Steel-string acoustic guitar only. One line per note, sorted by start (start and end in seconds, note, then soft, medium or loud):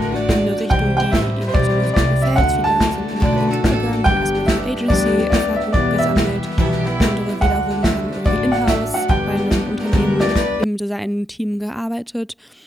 0.00 0.13 D3 loud
0.00 0.13 A3 loud
0.00 0.13 D4 loud
0.00 0.11 F#4 loud
0.12 0.70 A3 medium
0.12 0.70 D4 medium
0.12 0.69 F#4 medium
0.69 0.97 C3 medium
0.69 0.97 E3 medium
0.69 0.97 G3 medium
0.69 0.97 C4 medium
0.69 0.96 G4 medium
0.97 1.11 G3 soft
0.97 1.12 C4 medium
0.97 1.12 G4 medium
1.11 1.52 E3 medium
1.11 1.53 G3 medium
1.11 1.54 C4 medium
1.11 1.54 G4 medium
1.53 1.80 C3 medium
1.53 1.81 E3 medium
1.53 1.81 G3 medium
1.53 1.81 C4 loud
1.53 1.79 G4 medium
1.80 2.24 G3 soft
1.80 2.22 C4 soft
1.80 2.20 G4 medium
2.21 2.37 G3 soft
2.21 2.38 C4 medium
2.21 2.37 G4 medium
2.37 2.77 D3 medium
2.37 2.78 A3 medium
2.37 2.80 D4 medium
2.37 2.80 F#4 medium
2.78 3.19 D3 medium
2.78 3.20 A3 medium
2.78 3.21 D4 medium
2.78 3.21 F#4 medium
3.20 3.48 D3 loud
3.20 3.48 A3 medium
3.20 3.48 D4 loud
3.20 3.46 F#4 loud
3.47 3.92 A3 medium
3.47 3.90 D4 medium
3.47 3.88 F#4 medium
3.89 4.06 D4 medium
3.89 4.05 F#4 medium
3.94 4.06 A3 soft
4.05 4.47 G2 medium
4.05 4.47 D3 medium
4.05 4.47 G3 medium
4.05 4.48 B3 medium
4.05 4.48 D4 medium
4.05 4.50 G4 medium
4.47 4.90 G3 medium
4.47 4.90 B3 medium
4.47 4.90 D4 medium
4.47 4.91 G4 medium
4.89 5.16 G2 medium
4.89 5.17 D3 medium
4.89 5.17 G3 medium
4.89 5.17 B3 loud
4.89 5.16 D4 medium
4.89 5.15 G4 medium
5.16 5.74 G3 soft
5.16 5.74 B3 soft
5.16 5.74 D4 medium
5.16 5.73 G4 medium
5.73 6.15 E2 medium
5.73 6.15 B2 medium
5.73 6.14 E3 medium
5.73 6.15 G3 medium
5.73 6.16 B3 medium
5.73 6.16 G4 medium
6.15 6.57 E3 medium
6.15 6.58 G3 medium
6.15 6.58 B3 medium
6.15 6.59 G4 medium
6.58 6.85 E2 medium
6.58 6.85 B2 medium
6.58 6.85 E3 loud
6.58 6.85 G3 loud
6.58 6.85 B3 loud
6.58 6.83 G4 loud
6.84 7.41 E3 medium
6.84 7.42 G3 medium
6.84 7.42 B3 medium
6.84 7.41 G4 medium
7.41 7.81 D3 medium
7.41 7.82 A3 medium
7.41 7.84 D4 loud
7.41 7.84 F#4 medium
7.82 8.23 D3 medium
7.82 8.24 A3 medium
7.82 8.25 D4 medium
7.82 8.26 F#4 medium
8.24 8.52 D3 medium
8.24 8.52 A3 medium
8.24 8.52 D4 medium
8.24 8.50 F#4 loud
8.51 8.95 A3 soft
8.51 8.95 D4 medium
8.51 8.92 F#4 medium
8.93 9.09 A3 soft
8.93 9.09 D4 soft
8.93 9.08 F#4 medium
9.08 9.36 G2 medium
9.08 9.36 D3 medium
9.08 9.36 G3 medium
9.08 9.36 B3 medium
9.08 9.36 D4 medium
9.08 9.34 G4 medium
9.36 9.48 G3 soft
9.36 9.49 B3 soft
9.36 9.51 D4 medium
9.36 9.51 G4 soft
9.49 9.92 G3 medium
9.49 9.92 B3 medium
9.49 9.93 D4 medium
9.49 9.93 G4 medium
9.92 10.20 G2 loud
9.92 10.20 D3 loud
9.92 10.20 G3 loud
9.92 10.20 B3 loud
9.92 10.19 D4 loud
9.92 10.18 G4 loud
10.19 10.63 G3 medium
10.19 10.62 B3 medium
10.19 10.61 D4 soft
10.19 10.60 G4 medium
10.61 10.64 G4 medium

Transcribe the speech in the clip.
in eine Richtung, die ihnen besonders gut gefällt. Viele sind in eine Agentur gegangen, haben erstmal so Agency-Erfahrung gesammelt. Andere wiederum haben irgendwie in-house bei einem Unternehmen im Design-Team gearbeitet.